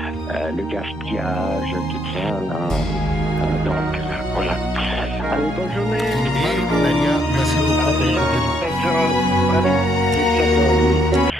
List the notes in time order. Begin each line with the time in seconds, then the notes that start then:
Already playing: D#2 A#3 D#4 G4 G5 A#5
0.06 D#3
0.16 D#3 D#6
0.25 D#3
0.34 D#3
0.43 D#3 A#5
0.52 D#3
0.70 D#3
0.75 G5
0.79 D#3
0.87 D#3
0.96 D#3
1.03 D#3 C4 C5 D#5 G#5 C6
1.12 D#3
1.21 D#3
1.30 D#3 G5
1.39 D#3
1.47 D#3
1.56 D#3
1.61 D#3 A#5
1.72 D#3
1.82 D#3
1.89 D#3 D#6
1.98 D#3
2.07 D#3
2.15 D#3 A#3 A#4 G5 A#5
2.23 D#3
2.32 D#3
2.39 D#3 G5
2.48 D#3
2.55 D#3
2.64 D#3 G#3
2.68 D#2 D#3 D#4 F#4 G#4 F5 G#5, concert bass drum, crash
3.71 D#3 F#3 D#4 F#4 A#4 D#5 F#5
4.21 B1 B2 D#4 F4
4.72 D#4
5.22 D#3 G#3 C#4 D#4 G#4 A#4 F5 G#5
5.71 A#1 A#2 A#3 D4 F4 A#4 F5 A#5
6.70 G#3 D4 A#4 D5 A#5 D6
7.17 D#2 D#4 D#5 A#5 D#6
8.16 F#3 C#4 D#4 A#4 C#5 A#5 C#6
8.65 F#1 F#2 B3 C#4 F#4 B4 G#5 B5
9.63 F#3 A#3 C#4 A#4 C#5 F#5 A#5
10.14 D#2 F#3 F#4
11.12 F#3 B3 C#4 B4 C#5 G#5 B5